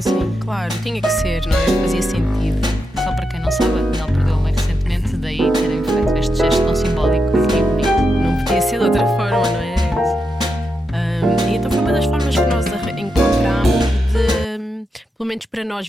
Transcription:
0.00 0.17 D5 medium
0.05 0.19 G3 medium
0.05 0.19 B3 medium
0.05 0.19 C#4 medium
0.05 0.19 F#4 medium
0.05 muted upright bass stroke soft
0.05 snare soft
0.21 1.13 A1 medium
0.21 brush sweep soft
0.21 kick soft
0.70 snare medium
0.70 hi-hat pedal medium
1.03 1.48 D#5 medium
1.03 snare soft
1.18 2.10 E1 medium
1.18 brush sweep soft
1.18 kick soft
1.51 2.11 C#5 medium
1.51 kick medium
1.51 ride medium
1.67 2.15 G3 medium
1.67 2.15 B3 medium
1.67 2.15 C#4 medium
1.67 2.15 F#4 medium
1.67 hi-hat pedal medium
2.14 2.75 G#1 medium
2.14 brush sweep soft
2.14 kick soft
2.63 snare medium
2.63 hi-hat pedal soft
2.79 2.94 B1 medium
2.94 3.10 F#1 medium
2.94 3.42 F#5 medium
2.94 snare soft
3.11 3.56 B1 medium
3.11 brush sweep soft
3.11 kick soft
3.44 4.06 D#5 medium
3.44 kick soft
3.59 4.05 G#1 medium
3.59 3.89 A#3 medium
3.59 3.89 B3 medium
3.59 3.90 D#4 medium
3.59 3.90 F#4 medium
3.59 snare medium
3.59 hi-hat pedal soft
3.93 snare soft
4.08 5.01 F#1 medium
4.08 brush sweep soft
4.08 kick soft
4.57 snare medium
4.57 hi-hat pedal soft
5.05 5.99 F1 medium
5.05 brush sweep soft
5.05 kick soft
5.39 5.84 B3 medium
5.39 5.84 C4 medium
5.39 5.85 D#4 medium
5.39 5.85 A4 medium
5.54 snare medium
5.54 hi-hat pedal medium
5.87 6.02 G#3 medium
5.87 6.01 B3 medium
5.87 6.02 D#4 medium
5.87 6.02 G#4 medium
5.87 snare soft
6.02 6.96 E1 medium
6.02 6.37 D#5 medium
6.02 brush sweep soft
6.02 kick soft
6.07 6.37 D#4 medium
6.07 6.37 G#4 medium
6.07 6.37 B4 medium
6.39 6.51 E4 medium
6.39 6.98 G#4 medium
6.39 6.98 B4 medium
6.39 6.98 E5 medium
6.51 7.27 G#3 medium
6.51 7.27 B3 medium
6.51 7.27 E4 medium
6.51 7.27 F#4 medium
6.51 snare medium
6.51 hi-hat pedal medium
6.84 snare soft
6.99 7.45 B1 medium
6.99 7.79 D#5 medium
6.99 brush sweep soft
6.99 kick soft
7.03 7.33 D#4 medium
7.03 7.51 G#4 medium
7.03 7.51 B4 medium
7.33 7.94 G#3 medium
7.33 7.94 B3 medium
7.33 7.95 D#4 medium
7.33 7.95 F#4 medium
7.49 7.94 F#1 medium
7.49 7.83 E4 medium
7.49 7.83 G#4 medium
7.49 7.83 E5 medium
7.49 snare medium
7.49 hi-hat pedal medium
7.53 7.83 B4 medium
7.82 7.97 G4 medium
7.82 8.43 G5 loud
7.82 snare soft
7.97 8.43 F1 medium
7.97 8.27 G#3 medium
7.97 8.27 C4 soft
7.97 8.28 D#4 soft
7.97 8.28 G4 medium
7.97 brush sweep soft
7.97 kick soft
8.46 9.25 F4 medium
8.46 8.80 G#4 medium
8.46 9.25 C5 medium
8.46 8.97 F5 medium
8.46 snare medium
8.46 hi-hat pedal soft
8.80 8.93 G#3 medium
8.80 8.93 C4 medium
8.80 8.94 D4 medium
8.80 8.94 G#4 medium
8.95 9.55 A#1 medium
8.95 9.29 D5 medium
8.95 9.28 F5 medium
8.95 9.28 G#5 medium
8.95 brush sweep soft
8.95 kick soft
8.99 9.29 G#4 medium
9.32 9.90 A#4 medium
9.32 9.90 D5 medium
9.32 9.89 F5 medium
9.32 9.90 A#5 medium
9.44 snare medium
9.44 hi-hat pedal medium
9.59 9.74 F2 medium
9.76 9.90 D2 medium
9.76 snare soft
9.92 10.85 D#2 medium
9.92 9.95 A5 medium
9.92 brush sweep soft
9.92 kick soft
9.96 10.72 A#4 medium
9.96 10.72 F5 medium
9.96 10.72 G5 medium
9.96 10.72 A#5 medium
10.40 snare medium
10.40 hi-hat pedal medium
10.89 11.66 A#1 medium
10.89 brush sweep soft
10.89 kick soft
11.22 11.67 G3 medium
11.22 11.67 A#3 medium
11.22 11.67 D4 medium
11.22 11.68 F4 medium
11.38 snare medium
11.38 hi-hat pedal medium
11.70 11.85 A2 medium
11.70 11.84 G#3 medium
11.70 11.84 C4 medium
11.70 11.84 D4 medium
11.70 11.85 F4 medium
11.70 snare soft
11.85 12.63 D2 medium
11.85 12.33 D4 medium
11.85 12.33 F4 medium
11.85 12.33 G#4 medium
11.85 12.32 D5 medium
11.85 brush sweep soft
11.85 kick soft
12.19 snare soft
12.35 13.14 F4 medium
12.35 12.81 C5 medium
12.35 12.81 D5 medium
12.35 13.13 F5 medium
12.35 hi-hat pedal medium
12.35 high tom soft
12.50 high tom medium
12.66 muted upright bass stroke soft
12.66 high tom medium
12.82 13.27 G1 medium
12.82 mid tom medium
13.16 13.61 A#3 medium
13.16 13.61 B3 medium
13.16 13.62 C#4 medium
13.16 13.62 D#4 medium
13.16 13.62 F4 medium
13.16 13.62 C#5 medium
13.16 kick medium
13.16 ride medium
13.30 13.76 A#1 medium
13.30 hi-hat pedal medium
13.64 13.78 C3 medium
13.64 13.78 A#3 medium
13.64 13.79 D4 medium
13.64 13.79 D#4 medium
13.64 13.79 F4 medium
13.64 kick medium
13.64 crash medium
13.79 14.27 C2 medium
13.79 brush sweep soft
13.79 kick soft
13.79 snare soft
14.15 14.29 A#4 medium
14.27 14.45 D#2 medium
14.27 14.45 C5 medium
14.27 kick soft
14.27 snare medium
14.27 hi-hat pedal medium

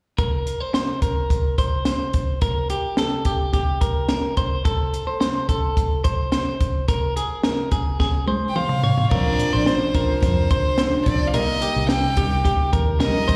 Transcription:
0.18 0.60 A#4 medium
0.18 kick medium
0.18 closed hi-hat medium
0.47 closed hi-hat medium
0.60 0.73 C5 medium
0.74 1.02 C5 medium
0.74 snare medium
0.74 closed hi-hat medium
1.02 1.55 A#4 medium
1.02 kick medium
1.02 closed hi-hat medium
1.30 kick medium
1.30 closed hi-hat medium
1.58 1.85 C5 medium
1.58 kick medium
1.58 closed hi-hat medium
1.85 2.39 C5 medium
1.85 snare medium
1.85 closed hi-hat medium
2.13 kick medium
2.13 closed hi-hat medium
2.42 2.70 A#4 medium
2.42 kick medium
2.42 closed hi-hat medium
2.70 2.98 G4 medium
2.70 closed hi-hat medium
2.97 3.26 A4 medium
2.97 snare medium
2.97 closed hi-hat medium
3.25 3.52 G4 medium
3.25 kick medium
3.25 closed hi-hat medium
3.53 3.81 G4 medium
3.53 kick medium
3.53 snare soft
3.53 closed hi-hat medium
3.81 4.08 A#4 medium
3.81 kick medium
3.81 closed hi-hat medium
4.09 4.37 A#4 medium
4.09 snare medium
4.09 closed hi-hat medium
4.37 4.65 C5 medium
4.37 kick medium
4.37 closed hi-hat medium
4.65 5.05 A4 medium
4.65 kick loud
4.65 closed hi-hat medium
4.94 closed hi-hat medium
5.07 5.19 C5 medium
5.20 5.49 C5 medium
5.20 snare medium
5.20 closed hi-hat medium
5.49 6.02 A4 medium
5.49 kick medium
5.49 closed hi-hat medium
5.77 kick medium
5.77 closed hi-hat medium
6.04 6.31 C5 medium
6.04 kick medium
6.04 closed hi-hat medium
6.32 6.85 C5 medium
6.32 snare medium
6.32 closed hi-hat medium
6.61 kick medium
6.61 closed hi-hat medium
6.88 7.16 A#4 medium
6.88 kick loud
6.88 closed hi-hat medium
7.16 7.44 G#4 medium
7.16 closed hi-hat medium
7.44 7.71 A#4 medium
7.44 snare loud
7.44 closed hi-hat medium
7.72 7.99 G#4 medium
7.72 kick medium
7.72 closed hi-hat medium
8.00 8.27 G#4 medium
8.00 kick medium
8.00 snare soft
8.28 8.55 C5 medium
8.28 high tom medium
8.49 8.57 G5 medium
8.56 8.83 C5 medium
8.56 9.11 F5 medium
8.56 mid tom medium
8.69 mid tom medium
8.83 9.11 C#5 medium
8.83 floor tom medium
8.98 floor tom medium
9.11 9.35 A#1 medium
9.11 9.53 A#2 medium
9.11 9.54 D3 medium
9.11 9.54 F3 medium
9.11 9.54 C4 medium
9.11 9.52 D4 medium
9.11 9.51 A#4 medium
9.11 9.69 D5 medium
9.11 kick loud
9.11 crash medium
9.39 closed hi-hat medium
9.53 10.19 A#1 medium
9.53 9.94 F3 soft
9.53 9.96 C4 soft
9.53 9.95 D4 soft
9.53 9.66 C5 medium
9.66 9.95 C5 medium
9.66 10.23 C5 medium
9.66 snare loud
9.66 closed hi-hat medium
9.94 10.76 D3 soft
9.94 10.78 F3 medium
9.94 10.79 C4 medium
9.94 10.79 D4 medium
9.94 10.47 A#4 medium
9.94 kick medium
9.94 closed hi-hat medium
10.22 10.51 F2 medium
10.22 11.03 C5 medium
10.22 kick medium
10.22 snare soft
10.22 closed hi-hat medium
10.51 10.98 D2 medium
10.51 10.77 C5 medium
10.51 kick medium
10.51 closed hi-hat medium
10.77 10.92 D3 medium
10.77 10.93 F3 medium
10.77 10.92 C4 medium
10.77 10.90 D4 medium
10.77 11.31 C5 medium
10.77 snare medium
10.77 closed hi-hat medium
10.92 11.06 F3 soft
10.92 11.07 C4 soft
10.92 11.06 D4 soft
11.06 11.35 A#1 medium
11.06 11.33 D3 medium
11.06 11.34 F3 medium
11.06 11.35 C4 medium
11.06 11.35 D4 medium
11.06 11.29 D5 medium
11.06 kick medium
11.06 closed hi-hat medium
11.27 11.35 F5 medium
11.33 11.58 C2 medium
11.33 11.75 C3 medium
11.33 11.76 G3 medium
11.33 11.75 A#3 medium
11.33 11.73 D#4 medium
11.33 11.62 A#4 medium
11.33 11.89 D#5 medium
11.33 closed hi-hat medium
11.62 11.90 G4 medium
11.62 closed hi-hat medium
11.75 12.70 C2 medium
11.75 12.17 G3 soft
11.75 12.18 A#3 soft
11.75 12.17 D#4 soft
11.89 12.17 A4 medium
11.89 12.69 G5 medium
11.89 snare loud
11.89 closed hi-hat medium
12.17 12.99 C3 medium
12.17 13.01 G3 medium
12.17 13.02 A#3 medium
12.17 13.02 D#4 medium
12.17 12.44 G4 medium
12.17 kick medium
12.17 closed hi-hat medium
12.45 12.72 G4 medium
12.45 kick medium
12.45 snare soft
12.45 closed hi-hat medium
12.73 13.01 D#2 medium
12.73 12.99 A#4 medium
12.73 kick medium
12.73 closed hi-hat medium
13.00 13.25 A#1 medium
13.00 13.15 C3 medium
13.00 13.15 G3 medium
13.00 13.16 A#3 medium
13.00 13.14 D#4 medium
13.00 13.27 A#4 medium
13.00 13.35 D#5 medium
13.00 snare medium
13.00 closed hi-hat medium
13.15 13.29 G3 soft
13.15 13.30 A#3 soft
13.15 13.29 D#4 soft
13.28 13.35 D#2 medium
13.28 13.35 C3 medium
13.28 13.35 G3 medium
13.28 13.35 A#3 medium
13.28 13.35 C5 medium
13.28 kick medium
13.28 closed hi-hat medium
13.32 13.35 D#4 medium

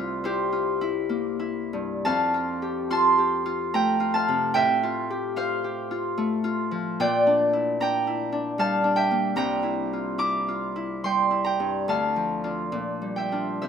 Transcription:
0.00 2.09 C2 medium
0.00 0.16 C4 soft
0.00 0.23 E4 medium
0.00 0.45 F4 medium
0.00 0.23 C5 medium
0.00 2.09 E5 medium
0.24 0.80 E4 medium
0.24 2.09 G4 medium
0.24 4.15 C5 medium
0.52 1.02 F4 soft
0.81 1.38 E4 medium
1.09 2.08 A#3 medium
1.39 2.08 E4 medium
1.73 2.08 G2 medium
2.05 4.60 F2 medium
2.05 4.14 F5 medium
2.05 2.91 A5 loud
2.34 2.89 F4 medium
2.62 3.11 G4 medium
2.90 3.44 F4 medium
2.90 4.13 A5 medium
2.90 6.81 C6 loud
3.18 3.66 G4 medium
3.46 3.99 F4 medium
3.74 6.16 A3 medium
3.74 4.53 G5 medium
3.74 4.44 A#5 loud
4.00 4.82 F4 medium
4.14 5.35 F5 medium
4.14 7.01 A5 loud
4.28 4.60 C3 medium
4.54 7.01 A2 medium
4.54 7.01 E5 medium
4.54 5.93 G5 loud
4.83 5.35 F4 medium
5.10 5.57 G4 medium
5.36 5.90 F4 medium
5.36 7.01 C5 medium
5.36 7.01 F5 medium
5.64 6.10 G4 medium
5.91 6.43 F4 medium
6.18 7.01 A3 medium
6.44 7.01 F4 medium
6.71 7.02 F3 medium
7.00 9.41 A#2 medium
7.00 10.91 D5 medium
7.00 7.81 G5 loud
7.27 7.79 D4 medium
7.53 7.97 E4 medium
7.80 8.31 D4 medium
7.80 8.95 G5 medium
7.80 9.35 A#5 loud
8.07 8.51 E4 medium
8.32 8.83 D4 medium
8.58 11.03 G3 medium
8.58 9.41 F5 medium
8.58 9.26 A5 loud
8.84 12.43 D4 medium
8.96 11.91 E5 medium
8.96 9.36 G5 medium
9.11 11.91 A#3 medium
9.36 11.90 C2 medium
9.36 11.04 G5 medium
9.36 10.18 A#5 loud
9.63 10.17 E4 medium
9.93 10.39 F4 soft
10.18 10.75 E4 medium
10.18 11.43 A#5 medium
10.18 13.65 D6 loud
10.48 10.95 F4 medium
10.76 11.30 E4 medium
11.04 11.91 G3 soft
11.04 11.45 G5 medium
11.04 11.91 C6 medium
11.31 11.91 E4 medium
11.45 11.91 G5 medium
11.45 11.90 A#5 medium
11.60 11.91 G2 soft
11.88 12.76 D2 medium
11.88 13.66 F5 medium
11.88 13.17 A5 medium
12.16 13.65 F3 soft
12.44 13.31 D4 soft
12.44 13.31 F4 soft
12.72 13.65 A#2 medium
13.02 13.69 G3 soft
13.16 13.60 E5 medium
13.16 13.69 G5 medium
13.32 13.65 D4 soft
13.32 13.65 F4 soft
13.62 13.69 C3 medium
13.62 13.69 C5 soft
13.62 13.69 E5 medium

